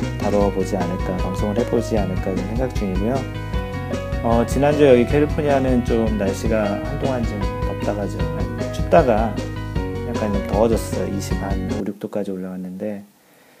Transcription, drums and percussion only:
0.02 snare loud
0.21 snare loud
0.31 snare medium
0.40 kick medium
0.40 closed hi-hat medium
0.60 closed hi-hat medium
0.80 snare loud
0.80 closed hi-hat medium
0.99 kick medium
0.99 snare soft
0.99 closed hi-hat medium
1.18 kick medium
1.18 closed hi-hat medium
1.38 kick medium
1.38 closed hi-hat medium
1.58 snare loud
1.58 closed hi-hat medium
1.78 open hi-hat medium
1.96 kick medium
1.96 closed hi-hat medium
2.16 kick medium
2.16 closed hi-hat medium
2.36 snare loud
2.36 closed hi-hat medium
2.55 kick medium
2.55 closed hi-hat medium
2.75 kick medium
2.75 closed hi-hat medium
2.95 kick medium
2.95 closed hi-hat medium
3.15 snare medium
3.15 closed hi-hat medium
3.34 open hi-hat medium
3.53 kick medium
3.53 closed hi-hat medium
3.72 closed hi-hat medium
3.92 snare loud
3.92 closed hi-hat medium
4.12 kick medium
4.12 closed hi-hat medium
4.31 kick medium
4.31 closed hi-hat loud
4.51 kick loud
4.51 closed hi-hat medium
4.71 snare loud
4.71 closed hi-hat medium
4.91 open hi-hat medium
5.10 kick medium
5.10 closed hi-hat medium
5.29 kick medium
5.29 closed hi-hat medium
5.49 snare loud
5.49 closed hi-hat medium
5.67 kick medium
5.67 closed hi-hat medium
5.88 kick medium
5.88 closed hi-hat medium
6.07 kick loud
6.07 closed hi-hat medium
6.27 snare medium
6.27 closed hi-hat medium
6.46 kick loud
6.46 open hi-hat medium
6.65 closed hi-hat medium
6.85 closed hi-hat medium
7.04 snare loud
7.04 closed hi-hat medium
7.23 kick medium
7.23 snare soft
7.23 closed hi-hat medium
7.43 kick medium
7.43 closed hi-hat medium
7.62 kick medium
7.62 closed hi-hat medium
7.82 snare loud
7.82 closed hi-hat medium
8.02 open hi-hat medium
8.20 kick medium
8.20 closed hi-hat medium
8.39 kick medium
8.39 closed hi-hat medium
8.60 snare loud
8.60 closed hi-hat medium
8.78 kick medium
8.78 closed hi-hat medium
8.98 kick medium
8.98 closed hi-hat medium
9.18 kick medium
9.18 closed hi-hat medium
9.37 snare loud
9.37 closed hi-hat medium
9.57 open hi-hat medium
9.76 kick medium
9.76 closed hi-hat medium
9.95 closed hi-hat medium
10.14 snare loud
10.14 closed hi-hat medium
10.33 kick medium
10.33 snare soft
10.33 closed hi-hat medium
10.53 kick medium
10.53 closed hi-hat medium
10.73 kick loud
10.73 closed hi-hat medium
10.92 snare loud
10.92 closed hi-hat medium
11.12 open hi-hat medium
11.31 kick medium
11.31 closed hi-hat medium
11.50 kick medium
11.50 closed hi-hat medium
11.70 snare loud
11.70 closed hi-hat medium

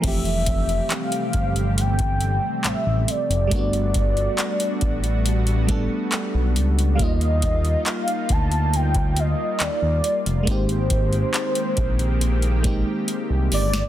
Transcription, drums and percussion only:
0.04 kick loud
0.04 closed hi-hat medium
0.04 crash medium
0.25 closed hi-hat soft
0.46 kick loud
0.46 closed hi-hat medium
0.69 closed hi-hat soft
0.90 clap loud
0.90 closed hi-hat medium
1.12 closed hi-hat medium
1.33 kick medium
1.33 closed hi-hat medium
1.56 closed hi-hat soft
1.78 closed hi-hat medium
1.99 kick medium
1.99 closed hi-hat soft
2.21 closed hi-hat medium
2.64 clap loud
2.64 closed hi-hat medium
3.08 closed hi-hat medium
3.31 closed hi-hat medium
3.51 kick loud
3.51 closed hi-hat medium
3.73 closed hi-hat soft
3.94 kick medium
3.94 closed hi-hat medium
4.17 closed hi-hat soft
4.38 clap loud
4.38 closed hi-hat medium
4.60 closed hi-hat medium
4.81 kick medium
4.81 closed hi-hat medium
5.04 closed hi-hat medium
5.26 closed hi-hat medium
5.47 closed hi-hat soft
5.69 kick medium
5.69 closed hi-hat medium
6.12 clap loud
6.12 closed hi-hat medium
6.56 closed hi-hat medium
6.79 closed hi-hat medium
6.99 kick loud
6.99 closed hi-hat medium
7.21 closed hi-hat soft
7.42 kick loud
7.42 closed hi-hat medium
7.65 closed hi-hat soft
7.86 clap loud
7.86 closed hi-hat medium
8.08 closed hi-hat medium
8.29 kick medium
8.29 closed hi-hat medium
8.52 closed hi-hat medium
8.74 closed hi-hat medium
8.95 kick medium
8.95 closed hi-hat soft
9.16 closed hi-hat medium
9.60 clap loud
9.60 closed hi-hat medium
10.04 closed hi-hat medium
10.26 closed hi-hat medium
10.47 kick loud
10.47 closed hi-hat medium
10.69 closed hi-hat soft
10.90 kick medium
10.90 closed hi-hat medium
11.13 closed hi-hat soft
11.34 clap loud
11.34 closed hi-hat medium
11.55 closed hi-hat medium
11.77 kick medium
11.77 closed hi-hat medium
11.99 closed hi-hat medium
12.21 closed hi-hat medium
12.42 closed hi-hat soft
12.64 kick loud
12.64 closed hi-hat medium
13.08 closed hi-hat medium
13.52 closed hi-hat soft
13.52 open hi-hat medium
13.73 snare medium
13.73 closed hi-hat medium

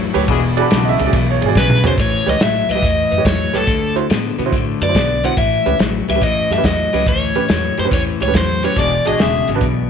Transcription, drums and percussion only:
0.15 ride medium
0.28 kick loud
0.28 ride medium
0.57 ride medium
0.70 snare loud
0.70 ride medium
0.99 ride medium
1.13 kick loud
1.13 snare soft
1.13 ride loud
1.42 ride medium
1.55 kick medium
1.55 snare medium
1.70 mid tom medium
1.84 floor tom loud
1.98 kick loud
1.98 snare soft
1.98 closed hi-hat medium
2.27 snare soft
2.27 closed hi-hat medium
2.40 snare loud
2.40 closed hi-hat medium
2.69 closed hi-hat medium
2.82 kick loud
2.82 closed hi-hat medium
3.11 closed hi-hat medium
3.25 kick medium
3.25 snare loud
3.25 closed hi-hat medium
3.54 closed hi-hat medium
3.67 kick loud
3.67 snare soft
3.67 closed hi-hat medium
3.96 closed hi-hat medium
4.10 snare loud
4.10 closed hi-hat medium
4.39 closed hi-hat medium
4.52 kick loud
4.52 closed hi-hat medium
4.81 closed hi-hat medium
4.95 kick medium
4.95 snare loud
4.95 closed hi-hat loud
5.24 closed hi-hat medium
5.37 kick loud
5.37 closed hi-hat medium
5.66 closed hi-hat medium
5.79 snare loud
5.79 closed hi-hat medium
6.08 closed hi-hat medium
6.21 kick loud
6.21 closed hi-hat medium
6.50 snare soft
6.50 closed hi-hat soft
6.64 kick medium
6.64 snare loud
6.64 closed hi-hat medium
6.93 closed hi-hat medium
7.06 kick loud
7.06 snare soft
7.06 closed hi-hat medium
7.35 closed hi-hat medium
7.49 snare loud
7.49 closed hi-hat medium
7.77 closed hi-hat medium
7.91 kick loud
7.91 snare soft
7.91 closed hi-hat medium
8.20 closed hi-hat medium
8.34 kick medium
8.34 snare loud
8.34 closed hi-hat medium
8.62 closed hi-hat medium
8.76 kick medium
8.76 snare soft
8.76 closed hi-hat medium
9.05 closed hi-hat medium
9.19 snare loud
9.19 closed hi-hat medium
9.48 closed hi-hat medium
9.61 kick loud
9.61 closed hi-hat medium

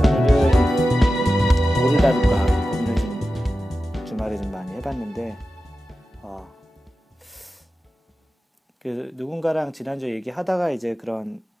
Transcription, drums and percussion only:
0.04 kick loud
0.04 snare loud
0.04 high conga medium
0.29 kick medium
0.29 open hi-hat medium
0.29 muted conga soft
0.29 low conga medium
0.42 closed hi-hat soft
0.53 kick loud
0.53 closed hi-hat medium
0.67 closed hi-hat soft
0.77 closed hi-hat medium
0.77 muted conga soft
0.77 high conga medium
0.90 closed hi-hat soft
1.02 kick loud
1.02 snare loud
1.02 muted conga soft
1.15 closed hi-hat soft
1.26 closed hi-hat medium
1.26 high conga medium
1.39 closed hi-hat soft
1.39 low conga medium
1.50 kick loud
1.50 closed hi-hat medium
1.64 closed hi-hat soft
1.75 closed hi-hat medium
1.75 high conga medium
1.88 closed hi-hat medium
1.99 kick loud
1.99 snare loud
1.99 muted conga soft
1.99 high conga medium
2.12 closed hi-hat soft
2.24 kick loud
2.24 open hi-hat medium
2.24 muted conga soft
2.24 low conga medium
2.37 closed hi-hat soft
2.48 kick loud
2.48 closed hi-hat medium
2.62 closed hi-hat soft
2.73 closed hi-hat medium
2.73 muted conga soft
2.73 high conga medium
2.86 closed hi-hat soft
2.97 kick loud
2.97 snare loud
2.97 muted conga soft
3.10 closed hi-hat soft
3.21 closed hi-hat medium
3.21 muted conga soft
3.21 high conga medium
3.35 snare soft
3.35 closed hi-hat soft
3.35 low conga medium
3.45 kick loud
3.45 closed hi-hat medium
3.45 muted conga soft
3.59 closed hi-hat soft
3.70 closed hi-hat medium
3.70 muted conga soft
3.70 high conga medium
3.84 closed hi-hat medium
3.94 kick loud
3.94 snare loud
3.94 high conga medium
4.19 kick loud
4.19 open hi-hat medium
4.19 muted conga soft
4.19 low conga medium
4.32 closed hi-hat soft
4.43 kick loud
4.43 closed hi-hat medium
4.43 muted conga soft
4.57 closed hi-hat soft
4.67 closed hi-hat medium
4.67 muted conga soft
4.67 high conga medium
4.80 closed hi-hat soft
4.91 kick loud
4.91 snare loud
5.06 closed hi-hat soft
5.16 closed hi-hat medium
5.16 high conga medium
5.29 snare soft
5.29 closed hi-hat soft
5.29 low conga medium
5.40 kick loud
5.40 closed hi-hat medium
5.65 closed hi-hat medium
5.65 muted conga soft
5.65 high conga medium
5.78 closed hi-hat medium
5.89 kick loud
5.89 snare loud
5.89 high conga medium
6.03 closed hi-hat soft
6.14 kick loud
6.14 open hi-hat medium
6.14 low conga medium
6.27 closed hi-hat soft
6.37 kick loud
6.37 closed hi-hat medium
6.37 muted conga soft
6.52 closed hi-hat soft
6.62 closed hi-hat medium
6.62 muted conga soft
6.62 high conga medium
6.76 closed hi-hat soft
6.87 kick loud
6.87 snare loud
7.11 closed hi-hat medium
7.11 high conga medium
7.11 low conga medium
7.24 closed hi-hat soft
7.24 low conga medium
7.35 kick loud
7.35 closed hi-hat medium
7.35 muted conga soft
7.49 closed hi-hat soft
7.60 closed hi-hat medium
7.60 muted conga soft
7.60 high conga medium
7.73 closed hi-hat medium
7.84 kick loud
7.84 snare medium
7.84 muted conga soft
7.84 high conga medium
8.08 snare loud
8.08 muted conga soft
8.08 low conga medium
8.22 snare medium

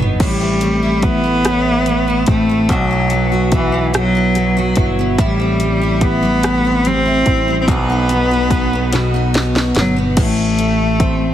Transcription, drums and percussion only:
0.20 kick loud
0.20 crash medium
0.61 closed hi-hat soft
1.02 kick medium
1.02 closed hi-hat medium
1.45 cross-stick loud
1.45 closed hi-hat medium
1.86 closed hi-hat soft
2.26 kick medium
2.26 closed hi-hat medium
2.69 kick loud
2.69 closed hi-hat medium
3.10 closed hi-hat soft
3.52 kick medium
3.52 closed hi-hat medium
3.94 cross-stick loud
3.94 closed hi-hat medium
4.35 cross-stick soft
4.35 closed hi-hat medium
4.76 kick medium
4.76 closed hi-hat medium
5.18 kick loud
5.18 closed hi-hat medium
5.60 closed hi-hat soft
6.01 kick medium
6.01 closed hi-hat medium
6.43 cross-stick medium
6.43 closed hi-hat medium
6.85 closed hi-hat soft
7.26 kick medium
7.26 closed hi-hat medium
7.68 kick loud
7.68 closed hi-hat medium
8.09 closed hi-hat soft
8.51 kick medium
8.51 closed hi-hat medium
8.93 snare medium
8.93 closed hi-hat medium
9.34 snare medium
9.34 closed hi-hat medium
9.56 snare medium
9.75 snare medium
9.75 closed hi-hat medium
10.17 kick loud
10.17 closed hi-hat medium
10.17 crash medium
10.59 closed hi-hat soft
11.00 kick medium
11.00 closed hi-hat medium

